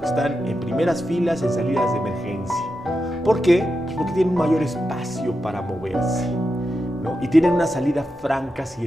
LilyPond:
<<
  \new Staff \with { instrumentName = "Felt piano" } { \time 4/4 \key b \minor \tempo 4 = 82 << { fis''4 e''4 d''8 b''4 b''8 | g''4 g''8 a''8 b''8 fis''8 e''8 g''8 | fis''4. g''8 a''2 | } \\ { <cis'' d''>4 cis''4 fis'8 <d'' fis''>4. | <b' e''>2 <d'' fis''>2 | <cis'' d''>2 <cis'' d''>2 | } >> }
  \new Staff \with { instrumentName = "Felt piano" } { \clef bass \time 4/4 \key b \minor b,8 fis8 d'8 fis8 b,2 | e,8 b,8 e8 g8 b,8 fis8 d'4 | <b,, b,>8 fis8 d'4 b'2 | }
>>